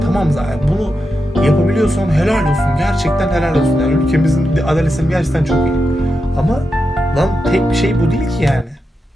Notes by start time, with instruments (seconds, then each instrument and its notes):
Already playing: fm electric piano G2 A#3 G4 A4 D5
0.14 fretless electric bass G1
0.38 fretless electric bass G1
0.62 fretless electric bass G1
0.86 fretless electric bass G1
1.11 fretless electric bass G1
1.35 fretless electric bass G1, fm electric piano G2 B3 F4 G4 D5
1.84 fretless electric bass G1
2.09 fretless electric bass G1
2.33 fretless electric bass G1, fm electric piano B5
2.46 fm electric piano G5
2.58 fretless electric bass G1, fm electric piano F5
2.82 fretless electric bass G1, fm electric piano F5
3.06 fretless electric bass G1, fm electric piano D5
3.30 fretless electric bass G1
3.54 fretless electric bass C2, fm electric piano C3 C4 D4 G4 D5
3.61 fm electric piano D#4
3.79 fretless electric bass C2
4.04 fretless electric bass C2
4.28 fretless electric bass C2
4.53 fretless electric bass C2
4.77 fretless electric bass C2
5.01 fretless electric bass C2
5.26 fretless electric bass C2
5.49 fretless electric bass F1, fm electric piano C4 F4 A4 F5
5.74 fretless electric bass F1
5.99 fretless electric bass F1
6.23 fretless electric bass F1
6.47 fretless electric bass F1
6.72 fretless electric bass F1, fm electric piano A5
6.97 fretless electric bass F1, fm electric piano F5
7.21 fretless electric bass F1
7.45 fretless electric bass A#1, fm electric piano A#2 D4 F4 A#4 F5
7.70 fretless electric bass A#1
7.94 fretless electric bass A#1
8.18 fretless electric bass A#1
8.43 fretless electric bass A#1